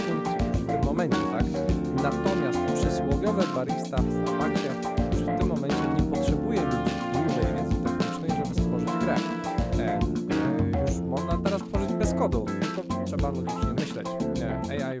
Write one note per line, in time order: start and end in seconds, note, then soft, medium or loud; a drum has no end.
0.00 0.16 F3 medium
0.00 0.16 A#3 medium
0.00 0.79 A#3 medium
0.00 0.20 D4 medium
0.00 0.79 D4 medium
0.00 0.80 G4 medium
0.00 0.17 A4 medium
0.11 muted clean electric guitar stroke soft
0.11 muted conga soft
0.11 high conga medium
0.25 0.38 F3 medium
0.25 0.38 A3 medium
0.25 0.38 D4 medium
0.25 0.38 G4 medium
0.25 muted fingered electric bass stroke soft
0.25 closed hi-hat medium
0.25 low conga medium
0.39 0.52 A#1 medium
0.39 0.53 F3 soft
0.39 0.53 A3 soft
0.39 0.52 D4 medium
0.39 0.52 F4 soft
0.39 kick medium
0.39 snare soft
0.39 closed hi-hat medium
0.39 high conga medium
0.54 0.78 A1 medium
0.54 0.68 C4 medium
0.54 0.68 F4 medium
0.54 muted clean electric guitar stroke soft
0.54 kick medium
0.54 closed hi-hat medium
0.67 0.82 F3 medium
0.67 0.82 A3 medium
0.67 0.82 D4 medium
0.67 0.96 E4 medium
0.67 0.82 F4 medium
0.67 0.95 A4 medium
0.67 closed hi-hat soft
0.67 muted conga soft
0.83 0.95 D2 medium
0.83 muted clean electric guitar stroke soft
0.83 kick medium
0.83 closed hi-hat medium
0.83 high conga medium
0.97 1.25 F4 medium
0.97 1.11 A#4 medium
0.97 muted clean electric guitar stroke soft
0.97 closed hi-hat medium
0.97 high conga medium
1.10 1.23 D#2 medium
1.10 1.56 F#3 medium
1.10 1.28 F#3 medium
1.10 1.28 A#3 medium
1.10 1.57 C#4 medium
1.10 1.39 C#4 medium
1.10 1.28 C#4 medium
1.10 1.39 D#4 medium
1.10 1.57 D#4 medium
1.10 1.39 F#4 medium
1.10 1.29 F#4 medium
1.10 1.58 A#4 loud
1.10 snare loud
1.25 closed hi-hat soft
1.25 muted conga soft
1.40 1.64 D#2 medium
1.40 muted clean electric guitar stroke soft
1.40 kick medium
1.40 open hi-hat medium
1.40 high conga medium
1.40 low conga medium
1.54 1.68 F#3 soft
1.54 1.67 A#3 medium
1.54 1.67 C#4 medium
1.54 1.67 F#4 medium
1.54 closed hi-hat medium
1.67 2.37 D2 loud
1.67 2.45 F3 medium
1.67 2.45 C4 medium
1.67 3.65 C4 medium
1.67 2.46 D4 medium
1.67 3.65 D4 medium
1.67 3.65 F4 medium
1.67 2.46 A4 medium
1.67 kick loud
1.67 closed hi-hat medium
1.67 low conga medium
1.84 closed hi-hat soft
1.97 2.14 F3 medium
1.97 2.14 A3 medium
1.97 2.14 C4 medium
1.97 2.14 G4 medium
1.97 closed hi-hat medium
2.11 closed hi-hat medium
2.11 high conga medium
2.26 muted clean electric guitar stroke soft
2.26 snare loud
2.26 muted conga soft
2.40 muted clean electric guitar stroke soft
2.40 muted conga soft
2.40 high conga soft
2.53 2.66 F2 medium
2.53 2.68 F3 medium
2.53 2.68 A3 medium
2.53 2.68 C4 medium
2.53 2.68 F4 medium
2.53 closed hi-hat medium
2.67 2.80 D3 medium
2.67 2.81 F3 medium
2.67 2.81 A3 medium
2.67 2.82 C4 medium
2.67 2.82 F4 medium
2.67 closed hi-hat medium
2.67 high conga medium
2.81 3.07 D2 loud
2.81 3.59 F3 medium
2.81 2.99 F3 medium
2.81 2.99 A3 medium
2.81 3.60 C4 medium
2.81 3.00 C4 medium
2.81 3.61 D4 medium
2.81 3.00 F4 medium
2.81 3.61 A4 medium
2.81 kick medium
2.81 closed hi-hat medium
2.81 muted conga soft
2.96 muted conga soft
3.10 muted clean electric guitar stroke soft
3.10 kick medium
3.10 closed hi-hat medium
3.10 high conga medium
3.25 3.38 F2 medium
3.25 3.39 F3 soft
3.25 3.39 A3 soft
3.25 3.40 C4 medium
3.25 3.39 F4 medium
3.25 closed hi-hat medium
3.25 high conga medium
3.40 3.57 F3 medium
3.40 3.54 A3 medium
3.40 3.54 C4 medium
3.40 3.53 F4 medium
3.40 snare loud
3.40 muted conga soft
3.54 muted clean electric guitar stroke soft
3.54 closed hi-hat soft
3.54 muted conga soft
3.68 3.82 F3 medium
3.68 3.82 A3 medium
3.68 3.82 C4 medium
3.68 3.83 G4 medium
3.68 closed hi-hat medium
3.68 high conga medium
3.68 low conga medium
3.83 muted clean electric guitar stroke soft
3.83 closed hi-hat medium
3.96 4.22 A#1 loud
3.96 4.75 F3 medium
3.96 5.38 A#3 medium
3.96 4.75 A#3 medium
3.96 5.38 D4 medium
3.96 4.76 D4 medium
3.96 5.38 G4 medium
3.96 kick loud
3.96 closed hi-hat medium
3.96 low conga medium
4.01 4.77 A4 medium
4.26 4.43 F3 medium
4.26 4.43 A3 medium
4.26 4.44 D4 medium
4.26 4.44 F4 medium
4.26 closed hi-hat medium
4.40 4.53 D2 medium
4.40 closed hi-hat medium
4.40 high conga medium
4.55 muted clean electric guitar stroke soft
4.55 snare loud
4.55 muted conga soft
4.70 muted clean electric guitar stroke soft
4.70 closed hi-hat soft
4.70 muted conga soft
4.70 high conga soft
4.83 4.97 F3 medium
4.83 4.97 A3 medium
4.83 4.98 D4 medium
4.83 4.98 G4 medium
4.83 muted fingered electric bass stroke soft
4.83 closed hi-hat medium
4.97 5.12 A#1 medium
4.97 5.12 F3 soft
4.97 5.12 A3 soft
4.97 5.12 D4 medium
4.97 5.12 F4 medium
4.97 kick loud
4.97 snare soft
4.97 closed hi-hat medium
4.97 high conga medium
5.12 5.36 A1 loud
5.12 5.70 F3 medium
5.12 5.70 A#3 medium
5.12 5.71 D4 medium
5.12 5.71 A4 medium
5.12 muted clean electric guitar stroke soft
5.12 kick loud
5.12 closed hi-hat medium
5.12 muted conga soft
5.26 5.41 F3 medium
5.26 5.41 A3 medium
5.26 5.42 D4 medium
5.26 5.42 F4 medium
5.26 muted conga soft
5.41 5.54 D2 medium
5.41 muted clean electric guitar stroke soft
5.41 kick medium
5.41 closed hi-hat medium
5.41 high conga medium
5.55 muted clean electric guitar stroke soft
5.55 closed hi-hat medium
5.55 high conga medium
5.68 5.94 D#2 loud
5.68 6.15 F#3 loud
5.68 5.91 F#3 medium
5.68 5.91 A#3 medium
5.68 6.16 C#4 medium
5.68 5.98 C#4 medium
5.68 5.91 C#4 medium
5.68 5.98 D#4 medium
5.68 6.17 D#4 medium
5.68 5.98 F#4 medium
5.68 5.91 F#4 medium
5.68 6.17 A#4 loud
5.68 snare loud
5.68 muted conga soft
5.84 muted conga soft
5.99 6.23 D#2 medium
5.99 muted clean electric guitar stroke soft
5.99 kick loud
5.99 closed hi-hat medium
5.99 high conga medium
5.99 low conga medium
6.13 6.27 F#3 soft
6.13 6.27 A#3 soft
6.13 6.27 C#4 medium
6.13 6.26 F#4 medium
6.13 closed hi-hat medium
6.26 6.96 D2 loud
6.26 7.04 F3 medium
6.26 7.05 C4 medium
6.26 8.25 C4 medium
6.26 8.25 D4 medium
6.26 7.05 D4 medium
6.26 8.25 F4 medium
6.26 7.06 A4 medium
6.26 kick loud
6.26 closed hi-hat medium
6.26 low conga medium
6.42 muted conga soft
6.57 6.73 F3 medium
6.57 6.73 A3 medium
6.57 6.74 C4 medium
6.57 6.74 G4 medium
6.57 closed hi-hat medium
6.71 closed hi-hat medium
6.71 high conga medium
6.86 muted clean electric guitar stroke soft
6.86 snare loud
6.86 muted conga soft
7.00 muted clean electric guitar stroke soft
7.00 closed hi-hat soft
7.00 high conga soft
7.14 7.26 F2 medium
7.14 7.27 F3 medium
7.14 7.27 A3 medium
7.14 7.28 C4 medium
7.14 7.28 F4 medium
7.14 closed hi-hat medium
7.28 7.40 D3 loud
7.28 7.42 F3 soft
7.28 7.42 A3 medium
7.28 7.42 C4 medium
7.28 7.42 F4 medium
7.28 snare soft
7.28 closed hi-hat medium
7.28 high conga medium
7.41 7.67 D2 loud
7.41 7.48 E3 medium
7.41 7.59 F3 medium
7.41 7.60 A3 medium
7.41 8.19 C4 medium
7.41 7.60 C4 medium
7.41 8.20 D4 medium
7.41 7.60 F4 medium
7.41 8.21 A4 medium
7.41 kick loud
7.41 closed hi-hat medium
7.41 muted conga soft
7.47 8.22 F3 medium
7.56 closed hi-hat soft
7.56 muted conga soft
7.71 muted clean electric guitar stroke soft
7.71 kick medium
7.71 closed hi-hat medium
7.71 high conga medium
7.85 7.97 F2 medium
7.85 7.99 F3 medium
7.85 7.99 A3 medium
7.85 7.99 C4 medium
7.85 7.99 F4 medium
7.85 closed hi-hat medium
7.85 high conga medium
8.00 8.17 F3 medium
8.00 8.15 A3 medium
8.00 8.15 C4 medium
8.00 8.14 F4 medium
8.00 snare loud
8.00 muted conga soft
8.15 muted clean electric guitar stroke soft
8.28 8.53 B1 loud
8.28 8.42 F3 medium
8.28 8.42 A3 medium
8.28 8.42 C4 medium
8.28 8.43 G4 medium
8.28 closed hi-hat medium
8.28 high conga medium
8.28 low conga medium
8.44 muted clean electric guitar stroke soft
8.44 closed hi-hat medium
8.55 8.82 A#1 loud
8.55 9.98 E3 medium
8.55 9.34 F3 medium
8.55 9.34 A#3 medium
8.55 9.98 A#3 medium
8.55 9.35 D4 medium
8.55 9.98 E4 medium
8.55 9.36 A4 medium
8.55 kick loud
8.55 closed hi-hat medium
8.55 low conga medium
8.72 muted conga soft
8.87 9.03 F3 medium
8.87 9.03 A3 medium
8.87 9.03 D4 medium
8.87 9.04 F4 medium
8.87 closed hi-hat medium
9.00 9.13 D2 medium
9.00 closed hi-hat medium
9.00 high conga medium
9.16 muted clean electric guitar stroke soft
9.16 snare loud
9.16 muted conga soft
9.30 muted clean electric guitar stroke soft
9.30 high conga soft
9.44 9.58 F3 medium
9.44 9.58 A3 medium
9.44 9.58 D4 medium
9.44 9.58 G4 medium
9.44 muted fingered electric bass stroke soft
9.44 closed hi-hat medium
9.58 9.73 A#1 medium
9.58 9.72 F3 soft
9.58 9.72 A3 soft
9.58 9.72 D4 medium
9.58 9.72 F4 medium
9.58 kick medium
9.58 snare soft
9.58 closed hi-hat medium
9.58 high conga medium
9.72 9.97 A1 medium
9.72 10.30 F3 medium
9.72 10.30 A#3 medium
9.72 10.31 D4 medium
9.72 10.32 F4 medium
9.72 muted clean electric guitar stroke soft
9.72 kick loud
9.72 closed hi-hat medium
9.72 muted conga soft
9.87 10.01 F3 medium
9.87 10.01 A3 medium
9.87 10.01 D4 medium
9.87 10.02 F4 medium
9.87 closed hi-hat soft
9.87 muted conga soft
10.01 10.14 D2 medium
10.01 muted clean electric guitar stroke soft
10.01 kick medium
10.01 closed hi-hat medium
10.01 high conga medium
10.15 muted clean electric guitar stroke soft
10.15 closed hi-hat medium
10.15 high conga medium
10.28 10.43 D#2 loud
10.28 10.75 F#3 medium
10.28 10.47 F#3 medium
10.28 10.59 F#3 medium
10.28 10.58 A#3 medium
10.28 10.47 A#3 medium
10.28 10.76 C#4 medium
10.28 10.47 C#4 medium
10.28 10.59 D#4 medium
10.28 10.77 D#4 medium
10.28 10.47 F#4 medium
10.28 10.77 A#4 loud
10.28 snare medium
10.44 high tom medium
10.44 muted conga soft
10.59 10.72 C#2 medium
10.59 muted clean electric guitar stroke soft
10.59 mid tom medium
10.59 high conga medium
10.59 low conga medium
10.73 10.86 C#2 medium
10.73 10.87 F#3 soft
10.73 10.87 A#3 medium
10.73 10.87 C#4 soft
10.73 10.87 F#4 medium
10.73 floor tom medium
10.87 11.57 F2 medium
10.87 11.65 F3 medium
10.87 11.66 C4 medium
10.87 11.66 E4 medium
10.87 10.96 G#4 medium
10.87 kick loud
10.87 closed hi-hat medium
10.87 muted conga soft
10.87 low conga medium
10.97 11.70 A4 medium
11.02 muted conga soft
11.17 11.34 F3 medium
11.17 11.34 C4 medium
11.17 11.34 E4 medium
11.17 11.34 C5 medium
11.17 closed hi-hat medium
11.31 kick medium
11.31 closed hi-hat soft
11.31 high conga medium
11.46 muted clean electric guitar stroke soft
11.46 snare loud
11.46 muted conga soft
11.60 muted clean electric guitar stroke soft
11.60 muted conga soft
11.60 high conga soft
11.73 11.87 G2 medium
11.73 11.88 F3 soft
11.73 11.88 C4 medium
11.73 11.88 E4 medium
11.73 11.87 A4 medium
11.73 kick medium
11.73 open hi-hat soft
11.88 12.01 F3 medium
11.88 12.02 F3 soft
11.88 12.02 C4 soft
11.88 12.02 E4 soft
11.88 12.02 A4 medium
11.88 closed hi-hat medium
11.88 high conga medium
12.02 12.28 F2 medium
12.02 12.80 F3 medium
12.02 12.24 F3 medium
12.02 12.81 C4 medium
12.02 12.24 C4 medium
12.02 12.81 E4 medium
12.02 12.24 E4 medium
12.02 12.24 A4 medium
12.02 12.82 C5 medium
12.02 kick medium
12.02 closed hi-hat medium
12.18 muted conga soft
12.31 muted clean electric guitar stroke soft
12.31 kick medium
12.31 closed hi-hat medium
12.31 high conga medium
12.46 12.59 G2 medium
12.46 12.60 F3 soft
12.46 12.60 C4 soft
12.46 12.60 E4 soft
12.46 12.60 A4 soft
12.46 closed hi-hat medium
12.46 high conga medium
12.61 12.78 F3 medium
12.61 12.76 C4 medium
12.61 12.75 E4 medium
12.61 12.74 A4 medium
12.61 snare medium
12.76 muted clean electric guitar stroke soft
12.76 muted conga soft
12.89 13.19 F#2 medium
12.89 13.03 F3 medium
12.89 13.03 C4 medium
12.89 13.03 E4 medium
12.89 13.03 C5 medium
12.89 closed hi-hat medium
12.89 high conga medium
12.89 low conga medium
13.04 muted clean electric guitar stroke soft
13.04 closed hi-hat soft
13.17 13.43 F2 loud
13.17 13.96 F3 medium
13.17 13.96 C4 medium
13.17 13.97 E4 medium
13.17 13.97 A4 medium
13.17 kick loud
13.17 closed hi-hat medium
13.17 low conga medium
13.33 closed hi-hat soft
13.33 muted conga soft
13.47 13.67 F3 medium
13.47 13.68 C4 medium
13.47 13.68 E4 medium
13.47 13.68 A4 medium
13.47 closed hi-hat medium
13.62 13.75 A2 medium
13.62 kick medium
13.62 closed hi-hat soft
13.62 high conga medium
13.76 muted clean electric guitar stroke soft
13.76 snare loud
13.90 muted clean electric guitar stroke soft
13.90 muted conga soft
13.90 high conga soft
14.04 14.18 F3 soft
14.04 14.18 C4 medium
14.04 14.19 E4 soft
14.04 14.19 C5 medium
14.04 muted fingered electric bass stroke soft
14.04 closed hi-hat medium
14.20 14.36 D2 medium
14.20 14.33 F3 soft
14.20 14.33 C4 medium
14.20 14.33 E4 medium
14.20 14.33 A4 medium
14.20 closed hi-hat medium
14.20 high conga medium
14.33 14.59 C2 loud
14.33 14.94 F3 medium
14.33 14.94 C4 medium
14.33 14.94 E4 medium
14.33 14.64 C5 medium
14.33 muted clean electric guitar stroke soft
14.33 closed hi-hat medium
14.49 14.62 F3 medium
14.49 14.62 C4 medium
14.49 14.63 E4 medium
14.49 14.63 A4 medium
14.49 muted conga soft
14.62 14.76 F2 medium
14.62 muted clean electric guitar stroke soft
14.62 closed hi-hat medium
14.62 high conga medium
14.77 muted clean electric guitar stroke soft
14.77 closed hi-hat soft
14.77 high conga medium